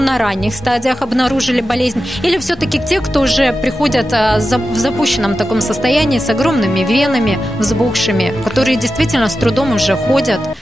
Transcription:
Already playing: french horn section G#3 A#4, viola section B3, violin section A#4 G#5, reverse cymbal
0.18 cello section G#2, viola section B3
0.39 double bass section G#1, cello section G#2, viola section A#3
0.61 cello section G#2, viola section B3
1.05 cello section F#2, viola section A#3
1.25 double bass section F#1, cello section F#2, viola section C#4
1.49 cello section F#2, viola section C#4
1.70 double bass section F#1, cello section F#2, viola section A#3
1.93 cello section F#2, viola section C#4
2.15 double bass section F#1, cello section F#2, viola section C#4
2.36 cello section F#2, viola section A#3
2.56 tuba G#1, double bass section G#1, cello section G#2, trombone section D#3, string section B3 D#4 G#4 G#5, viola section B3 D#4, french horn section D#4, flute section D#5, violin section D#5, sub drop
3.00 double bass section G#1, tuba G#1, cello section G#2, viola section D#4 G#4
3.22 cello section G#2, viola section B3 D#4
3.86 tuba G#1, double bass section G#1, cello section G#2, viola section B3 D#4
4.09 cello section G#2, viola section G#4 B4
4.28 double bass section G#1, tuba G#1, cello section G#2, trombone section F3, viola section B3 D#4, french horn section F4, violin section F5, flute section F5
4.50 cello section G#2, viola section G#4 B4
4.71 double bass section G#1, tuba G#1, cello section G#2, viola section D#4 G#4
4.92 cello section G#2, viola section B3 D#4
5.13 double bass section G#1, tuba G#1, cello section G#2, viola section G#4 B4
5.35 cello section G#2, viola section D#4 G#4
5.54 double bass section G#1, tuba G#1, cello section G#2, trombone section D#3, viola section B3 D#4, flute section D#5, violin section D#5
5.59 french horn section D#4
5.78 cello section G#2, viola section G#4 B4
5.97 double bass section A1, tuba A1, cello section A2, trombone section C#3, string section A3 E4 A4 E5, french horn section C#4, viola section E4, violin section C#5, flute section C#5
6.40 double bass section A1, tuba A1, cello section A2, viola section A4
6.63 cello section A2, viola section E4
7.25 double bass section A1, tuba A1, cello section A2, viola section E4
7.49 cello section A2, viola section C#5
7.67 double bass section A1, tuba A1, trombone section A2, cello section A2, french horn section A3, viola section E4, violin section A4, flute section A4
7.91 cello section A2, viola section C#5
8.09 double bass section A1, tuba A1, viola section A4
8.14 cello section A2
8.34 cello section A2, viola section E4
8.53 double bass section A1, tuba A1, cello section A2, trombone section E3, french horn section E4, viola section C#5, violin section E5, flute section E5
8.77 cello section A2, viola section A4
8.97 double bass section A1, tuba A1, cello section A2, viola section E4
9.18 cello section A2, viola section C#5
9.38 tuba G#1, double bass section G#1, timpani G#2, cello section G#2, trombone section D#3, string section B3 D#4 G#4 G#5, viola section B3 D#4, french horn section D#4, violin section D#5, flute section D#5
9.81 tuba G#1, double bass section G#1, cello section G#2, viola section D#4 G#4
10.04 cello section G#2, viola section B3 D#4

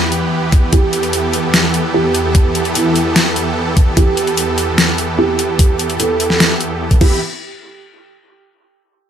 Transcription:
Already playing: supersaw synth E2 E3 B3 G4 B4, felt piano E4
0.12 closed hi-hat
0.52 kick, closed hi-hat
0.73 felt piano G4, supersaw synth A4, kick, closed hi-hat
0.93 closed hi-hat
1.03 closed hi-hat
1.13 closed hi-hat
1.33 closed hi-hat
1.54 snare, closed hi-hat
1.74 closed hi-hat
1.94 felt piano G4
2.15 closed hi-hat
2.35 kick, closed hi-hat
2.55 closed hi-hat
2.65 closed hi-hat
2.75 felt piano E4, closed hi-hat
2.96 closed hi-hat
3.16 snare, closed hi-hat
3.36 closed hi-hat
3.77 kick, closed hi-hat
3.97 felt piano G4, kick, closed hi-hat
4.17 closed hi-hat
4.27 closed hi-hat
4.37 closed hi-hat
4.58 closed hi-hat
4.78 snare, closed hi-hat
4.98 closed hi-hat
5.19 felt piano G4
5.39 closed hi-hat
5.59 kick, closed hi-hat
5.79 closed hi-hat
5.90 closed hi-hat
6.00 felt piano A4, closed hi-hat
6.20 closed hi-hat
6.30 snare
6.40 snare, closed hi-hat
6.61 closed hi-hat
6.91 kick, closed hi-hat
7.01 supersaw synth E3 B3 G4 E5 B5, felt piano G4, kick, crash

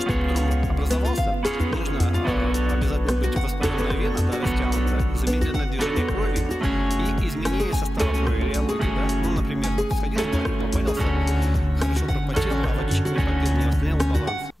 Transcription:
0.06 sub bass C#2, clean electric guitar B3 C#4 F4 G#4 C#5, nylon-string guitar B3, kick, shaker
0.36 open hi-hat, shaker
0.50 djembe tone, shaker
0.63 kick, shaker
0.90 nylon-string guitar B3, open hi-hat, djembe slap, shaker
1.05 nylon-string guitar F4, shaker
1.17 nylon-string guitar F5, kick, shaker
1.43 clean electric guitar B3 C#4 F4 G#4 C#5, nylon-string guitar G#4, open hi-hat, djembe slap, shaker
1.59 nylon-string guitar B3, djembe bass, shaker
1.72 kick, cross-stick, shaker
1.87 djembe slap
1.99 sub bass F2, open hi-hat, djembe bass, shaker
2.14 nylon-string guitar F4, djembe slap, djembe tone, shaker
2.25 sub bass B1, clean electric guitar B3 D4 F#4 A4 C#5, nylon-string guitar B3, kick, shaker
2.41 djembe tone
2.54 open hi-hat, djembe slap, shaker
2.69 djembe tone, shaker
2.81 kick, shaker
3.08 nylon-string guitar B3, cross-stick, open hi-hat, djembe slap, shaker
3.23 nylon-string guitar F#4, shaker
3.34 nylon-string guitar F#5, kick, djembe tone, shaker
3.61 sub bass F#1, clean electric guitar B3 D4 F#4 A4 C#5, nylon-string guitar A4, open hi-hat, djembe bass, shaker
3.77 nylon-string guitar B3, djembe tone, shaker
3.90 kick, cross-stick, shaker
4.05 djembe slap
4.17 sub bass F2, open hi-hat, shaker
4.32 nylon-string guitar F#4, djembe slap, shaker
4.43 sub bass B1, clean electric guitar B3 D4 F#4 A4 C#5, nylon-string guitar B3, kick, shaker
4.58 djembe tone
4.72 open hi-hat, shaker
4.86 djembe tone, shaker
5.00 kick, shaker
5.26 nylon-string guitar B3, open hi-hat, djembe slap, shaker
5.41 nylon-string guitar F#4, djembe bass, shaker
5.54 nylon-string guitar F#5, kick, shaker
5.79 clean electric guitar B3 D4 F#4 A4 C#5, nylon-string guitar A4, open hi-hat, djembe slap, shaker
5.96 nylon-string guitar B3, djembe bass, shaker
6.08 sub bass F#1, kick, cross-stick, shaker
6.22 djembe slap
6.36 sub bass A1, open hi-hat, djembe bass, shaker
6.49 nylon-string guitar F#4, djembe slap, djembe tone, shaker
6.61 sub bass F#1, clean electric guitar A3 C#4 F#4 G#4, nylon-string guitar C#4, kick, shaker
6.65 clean electric guitar C#5
6.77 djembe tone
6.90 open hi-hat, djembe slap, shaker
7.04 djembe tone, shaker
7.18 kick, shaker
7.44 nylon-string guitar C#4, cross-stick, open hi-hat, djembe slap, shaker
7.60 nylon-string guitar G#4, shaker
7.72 nylon-string guitar G#5, kick, djembe tone, shaker
7.97 sub bass C#2, clean electric guitar A3 C#4 F#4 G#5, nylon-string guitar A4, open hi-hat, djembe bass, shaker
8.02 clean electric guitar C#5
8.14 nylon-string guitar C#4, djembe tone, shaker
8.27 kick, cross-stick, shaker
8.41 djembe slap
8.54 sub bass B1, open hi-hat, shaker
8.69 nylon-string guitar G#4, djembe slap, shaker
8.79 sub bass F#1, clean electric guitar A3 C#4 F#4 G#4 C#5, nylon-string guitar C#4, kick, shaker
9.09 open hi-hat, shaker
9.23 djembe tone, shaker
9.36 kick, shaker
9.63 nylon-string guitar C#4, open hi-hat, djembe slap, shaker
9.78 nylon-string guitar G#4, shaker
9.91 nylon-string guitar G#5, kick, shaker
10.16 clean electric guitar A3 C#4 F#4 G#5, nylon-string guitar A4, open hi-hat, djembe slap, shaker
10.20 clean electric guitar C#5
10.32 nylon-string guitar C#4, djembe bass, shaker
10.45 kick, cross-stick, shaker
10.60 djembe slap
10.72 sub bass A1, open hi-hat, djembe bass, shaker
10.87 nylon-string guitar G#4, djembe slap, djembe tone, shaker
10.97 sub bass D2, clean electric guitar D3 C#4 F#4 A4, nylon-string guitar C#4, kick, shaker
11.01 clean electric guitar C#5
11.15 djembe tone
11.27 open hi-hat, djembe slap, shaker
11.42 djembe tone, shaker
11.54 kick, shaker
11.81 nylon-string guitar C#4, cross-stick, open hi-hat, djembe slap, shaker
11.96 nylon-string guitar F#4, shaker
12.08 nylon-string guitar F#5, kick, djembe tone, shaker
12.34 sub bass A1, clean electric guitar D3 C#4 F#4 A4 C#5, nylon-string guitar A4, open hi-hat, djembe bass, shaker
12.50 nylon-string guitar C#4, djembe tone, shaker
12.63 kick, cross-stick, shaker
12.78 djembe slap
12.91 sub bass F#2, open hi-hat, shaker
13.05 nylon-string guitar F#4, djembe slap, shaker
13.16 sub bass D2, clean electric guitar D3 C#4 F#4 A4 C#5, nylon-string guitar C#4, kick, shaker
13.32 djembe tone
13.45 open hi-hat, djembe slap, shaker
13.61 djembe tone, shaker
13.73 kick, shaker
14.00 nylon-string guitar C#4, cross-stick, open hi-hat, djembe slap, shaker
14.14 nylon-string guitar F#4, djembe bass, shaker
14.27 nylon-string guitar F#5

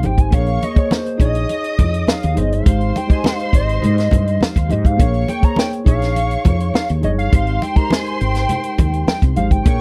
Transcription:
Already playing: tine electric piano G#3 D#4 G4 C5
0.02 fretless electric bass G#1, tine electric piano G#3 D#4 G4 C5, analog synth lead G5, closed hi-hat, high conga
0.18 analog synth lead G#5, kick, closed hi-hat
0.31 fretless electric bass A#1, tine electric piano A#3 G#4 A#4 C#5, string section C#5 C#6, analog synth lead F5, kick, closed hi-hat
0.46 closed hi-hat
0.62 analog synth lead D#5, closed hi-hat, muted conga
0.75 tine electric piano A#3 G#4 C5 D#5, analog synth lead C#5, kick, closed hi-hat
0.91 analog synth lead C5, snare, high conga
1.06 closed hi-hat
1.18 fretless electric bass A#1, tine electric piano D#4 G#4 C#5, string section D#5 D#6, analog synth lead D#5, kick, closed hi-hat
1.35 closed hi-hat
1.49 closed hi-hat, muted conga
1.64 closed hi-hat
1.79 fretless electric bass F2, kick, closed hi-hat, muted conga, low conga
1.94 closed hi-hat
2.07 analog synth lead F5, snare, high conga
2.23 fretless electric bass D#2, closed hi-hat
2.35 fretless electric bass G1, tine electric piano D#4 G#4 C5, analog synth lead D#5, closed hi-hat, high conga
2.52 analog synth lead F5, closed hi-hat
2.63 fretless electric bass G#1, tine electric piano G#3 D#4 G4 C5, string section C5 C6, kick, closed hi-hat
2.81 closed hi-hat
2.96 analog synth lead G5, closed hi-hat, muted conga
3.07 tine electric piano G#3 D#4 G4 D#5, kick, closed hi-hat
3.12 analog synth lead G#5
3.24 analog synth lead F5, snare, high conga
3.40 closed hi-hat
3.53 fretless electric bass G#1, analog synth lead D#5, kick, closed hi-hat
3.69 closed hi-hat
3.82 fretless electric bass G#2, closed hi-hat, low conga
3.98 snare, closed hi-hat
4.11 fretless electric bass G2, kick, closed hi-hat, muted conga, low conga
4.27 closed hi-hat
4.41 analog synth lead F5, muted fretless electric bass stroke, snare, high conga
4.56 fretless electric bass D#2, kick, closed hi-hat
4.68 tine electric piano G#3 D#4 G4 C5, analog synth lead D#5, closed hi-hat, high conga
4.72 fretless electric bass G#2
4.85 analog synth lead F5, kick, closed hi-hat
4.97 fretless electric bass A#1, tine electric piano A#3 G#4 A#4 C#5, string section C#5 C#6, kick, closed hi-hat
5.14 closed hi-hat
5.28 analog synth lead G5, closed hi-hat, muted conga
5.41 tine electric piano A#3 G#4 C5 C#5, analog synth lead A#5, kick, closed hi-hat
5.56 analog synth lead G5, snare, high conga
5.73 closed hi-hat
5.84 fretless electric bass A#1, tine electric piano D#4 G#4 C#5, string section C#5 C#6, analog synth lead F5, kick, closed hi-hat
6.02 snare, closed hi-hat
6.16 closed hi-hat, muted conga
6.31 closed hi-hat
6.45 fretless electric bass F2, kick, closed hi-hat, muted conga, low conga
6.60 closed hi-hat
6.74 analog synth lead F5, snare, high conga
6.89 fretless electric bass D#2, closed hi-hat
7.01 fretless electric bass G1, tine electric piano D#4 G#4 C#5, analog synth lead D#5, closed hi-hat, high conga
7.18 analog synth lead F5, closed hi-hat
7.31 fretless electric bass G#1, tine electric piano G#3 D#4 G4 C5, string section C5 C6, kick, closed hi-hat
7.47 closed hi-hat
7.62 analog synth lead G5, closed hi-hat, muted conga
7.75 tine electric piano G#3 D#4 G4 A#4, analog synth lead A#5, kick, closed hi-hat
7.90 analog synth lead G#5, snare, high conga
8.06 closed hi-hat
8.21 fretless electric bass G#1, analog synth lead G5, closed hi-hat
8.35 snare, closed hi-hat
8.49 closed hi-hat, muted conga, low conga
8.63 closed hi-hat
8.78 fretless electric bass D#2, kick, closed hi-hat, muted conga, low conga
8.93 closed hi-hat
9.08 analog synth lead G5, snare, high conga
9.22 fretless electric bass C2, kick, closed hi-hat
9.35 fretless electric bass G#1, tine electric piano G#3 D#4 G4 C5, analog synth lead F5, closed hi-hat, high conga
9.51 analog synth lead G5, kick, closed hi-hat
9.64 fretless electric bass A#1, tine electric piano A#3 G#4 A#4 C#5, string section C#5 C#6, kick, closed hi-hat

